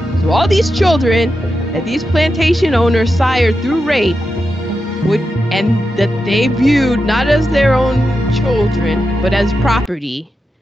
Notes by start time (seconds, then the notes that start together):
Already playing: A#2 G#3 D#4 F4 A#4 F5
0.13 F2
0.46 F2
0.78 F2
1.11 F2
1.43 F2
1.76 C4
2.09 F2
2.42 F2
2.74 F2
3.07 F2
3.39 F2
3.72 C4
4.05 F2
4.37 F2
4.70 G#3
5.02 D#3
5.35 A#1 A#2 A#5
5.64 A#2 C#4
6.00 A#2
6.33 A#2
6.65 A#2
6.87 F5
6.98 F4
7.30 A#2
7.63 A#2
7.95 A#2
8.28 A#2
8.61 A#2
8.94 F4
9.26 A#2
9.59 A#2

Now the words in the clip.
So all these children that these plantation owners sired through rape would and that they viewed not as their own children, but as property